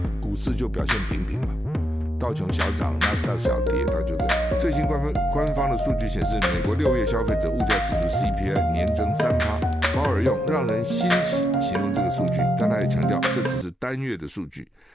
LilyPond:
<<
  \new Staff \with { instrumentName = "Grand piano" } { \time 4/4 \key bes \minor \tempo 4 = 141 r1 | r1 | c''8 bes'8 des''8. f''16 ees''8 des''8 f''4 | f''8 ees''8 f''8 ees''4 f''8 c''8 r8 |
c''8 bes'8 ees''8. ges''16 f''8 ees''8 f''4 | f''8 ees''8 f''8 ees''4 ges''8 des''8 r8 | c''8 bes'8 des''8. f''16 ees''8 des''8 f''4 | f''8 ees''8 f''8 ees''4 f''8 c''8 r8 | }
  \new Staff \with { instrumentName = "Synth keys" } { \clef bass \time 4/4 \key bes \minor r1 | r1 | r1 | r1 |
r1 | r1 | des8 f8 des8 bes8 des8 des'8 des8 des''8 | c8 f8 c8 aes8 c8 c'8 c8 c''8 | }
  \new Staff \with { instrumentName = "808-style bass" } { \clef bass \time 4/4 \key bes \minor aes,,4 aes,,8. aes,,8. aes,,8 c16 aes,,8 ees16 | ees,4~ ees,16 ees8 ees,8. ees,8. ees,16 bes,8 | bes,,8. des,16 bes,,8 aes,,16 bes,,8. bes,,8. bes,,8. | f,,4.~ f,,16 f,,8. f,,8 c,16 f,,16 f,8 |
aes,,4 aes,,8. aes,,8. aes,,8 c16 aes,,8 ees16 | ees,4~ ees,16 ees8 ees,8. ees,8. ees,16 f,8 | r1 | r1 | }
  \new DrumStaff \with { instrumentName = "Drums" } \drummode { \time 4/4 r4 r4 hc4 r4 | r4 r4 hc4 hc4 | hh8 hh8 hh8. hh16 hc8. hh16 hh4 | hh8. hh16 r8 hh8 hh8 hh16 hh16 hc16 hh16 hho8 |
hh8 hh8 hh8. hh16 hc8. hh16 hh4 | hh8. hh16 r8 <hh ss>8 <hc hh>8 hh16 hh16 hc16 hh16 ss8 | hh8 hh8 hh8. hh16 hc8. hh16 hh8 ss8 | hh8. hh16 r8 hh8 hh8 hh16 hh16 hc16 hh16 <hho ss>8 | }
>>